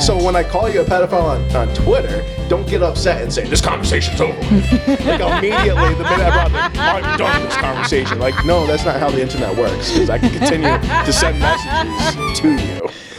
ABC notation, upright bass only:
X:1
M:4/4
L:1/8
Q:"Swing" 1/4=206
K:C
V:1 name="Upright bass" clef=bass
G,,,4 D,,4 | C,,4 G,,,4 | C,,4 G,,,4 | G,,2 E,,2 D,,2 C,,2 |
F,,,2 G,,,2 A,,, z C,,2 | E,,2 C,,2 D,,2 E,,2 | G,,2 _B,, z C,2 G,,2 | F,,2 E,,2 D,,2 B,,,2 |
A,,,2 G,,,2 F,,,2 A,,,2 | C,,2 B,,,2 C,,2 F,, z | E,,2 D,,2 A,,2 G,,2 |]